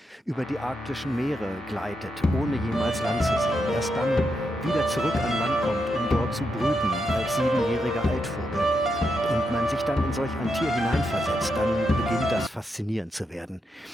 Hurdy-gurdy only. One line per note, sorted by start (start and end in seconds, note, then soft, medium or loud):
2.74 3.04 D5 medium
3.04 3.20 F5 medium
3.20 3.37 E5 medium
3.37 3.53 D5 medium
3.52 3.69 C5 medium
3.69 4.01 A#4 medium
4.01 4.16 C5 medium
4.66 4.99 D5 medium
4.99 5.15 E5 medium
5.15 5.31 F5 medium
5.31 5.46 E5 medium
5.46 5.62 D5 medium
5.62 5.95 C5 medium
5.95 6.10 D5 medium
6.59 6.92 D5 medium
6.92 7.09 F5 medium
7.09 7.25 E5 medium
7.25 7.40 D5 medium
7.40 7.59 C5 medium
7.59 7.91 A#4 medium
7.91 8.05 C5 medium
8.54 8.86 D5 medium
8.86 8.97 F5 medium
8.97 9.02 F5 medium
9.02 9.17 E5 medium
9.17 9.49 D5 medium
9.49 9.83 D5 medium
10.46 10.62 E5 medium
10.62 10.78 F5 medium
10.78 10.94 G5 medium
10.94 11.10 F5 medium
11.10 11.26 E5 medium
11.26 11.42 D5 medium
11.42 11.48 C5 medium
11.48 11.56 D5 medium
11.56 11.74 C5 medium
11.74 11.91 C5 medium
11.91 12.06 D5 medium
12.06 12.22 F5 medium
12.22 12.39 E5 medium
12.39 12.47 F5 medium